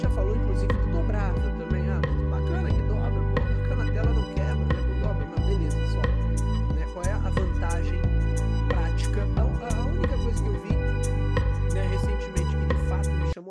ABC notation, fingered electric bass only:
X:1
M:4/4
L:1/8
Q:"Swing 16ths" 1/4=90
K:Gmix
V:1 name="Fingered electric bass" clef=bass
G,,,4 z D,,3 | G,,,4 B,,, D,, B,,, G,,, | A,,,4 z E,,,3 | A,,,4 C,, E,,,2 A,,, |
G,,,4 z D,,3 |]